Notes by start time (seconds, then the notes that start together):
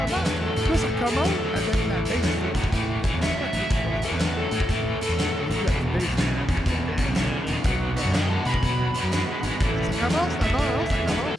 0.07 A2 E3 B4, closed hi-hat
0.16 E2
0.24 A2 F#3, snare, closed hi-hat
0.42 A4
0.56 A2 F#3, closed hi-hat
0.66 kick
0.74 A2 E3, kick, closed hi-hat
1.06 A2 E3 A4, closed hi-hat
1.15 E2
1.23 A2 F#3, snare, closed hi-hat
1.55 A1 A2 F#3, closed hi-hat
1.73 A1 A2 E3, kick, closed hi-hat
2.05 A2 E3, closed hi-hat
2.15 E2
2.22 A2 F#3, snare, closed hi-hat
2.54 A2 F#3, kick, closed hi-hat
2.64 kick
2.72 A2 E3, kick, closed hi-hat
3.04 A2 E3, kick, closed hi-hat
3.13 E2
3.21 A2 F#3 E5, snare, closed hi-hat
3.39 E5
3.53 A1 A2 F#3, closed hi-hat
3.70 A1 A2 E3, kick, closed hi-hat
4.02 A2 E3 B4, closed hi-hat
4.11 E2
4.19 A2 F#3, snare, closed hi-hat
4.37 A4
4.51 A2 F#3, closed hi-hat
4.60 kick
4.69 A2 E3, kick, closed hi-hat
5.01 A2 E3 A4, closed hi-hat
5.09 E2
5.18 A2 F#3, snare, closed hi-hat
5.50 A1 A2 F#3, closed hi-hat
5.66 E1 E2 B2, kick, closed hi-hat
5.99 E2 B2, closed hi-hat
6.08 B1
6.17 E2 C#3, snare, closed hi-hat
6.48 E2 C#3, kick, closed hi-hat
6.57 kick
6.66 E2 B2, kick, closed hi-hat
6.98 E2 B2, kick, closed hi-hat
7.07 B1
7.15 E2 C#3, snare, closed hi-hat
7.47 E1 E2 C#3, closed hi-hat
7.64 B1 B2 F#3 B3 D#4 F#4 B4, kick, closed hi-hat
7.96 B2 F#3 B3 D#4 F#4 B4, closed hi-hat
8.05 F#2
8.13 B2 G#3 B3 D#4 F#4 B4 D#5 G5, snare, closed hi-hat
8.29 F#5 A5
8.45 B2 G#3 B3 D#4 F#4 B4 B5, closed hi-hat
8.54 kick
8.62 B2 F#3 B3 D#4 F#4 B4, kick, closed hi-hat
8.93 B2 F#3 B3 D#4 F#4 B4, closed hi-hat
9.03 F#2
9.11 B2 G#3 B3 D#4 F#4 B4, snare, closed hi-hat
9.41 G#1 B2 G#3 B3 D#4 F#4 B4, closed hi-hat
9.60 A1 A2 E3 A3 C#4 E4 A4, kick, closed hi-hat
9.92 A2 E3 A3 C#4 E4 A4, closed hi-hat
10.02 E2
10.09 A2 F#3 A3 C#4 E4 A4, snare, closed hi-hat
10.40 A2 F#3 A3 C#4 E4 A4 E5, kick, closed hi-hat
10.50 kick
10.58 A2 E3 A3 C#4 E4 A4, kick, closed hi-hat
10.89 A2 E3 A3 C#4 E4 A4 E5, kick, closed hi-hat
10.99 E2
11.06 A2 F#3 A3 C#4 E4 A4 B4, snare, closed hi-hat
11.26 A4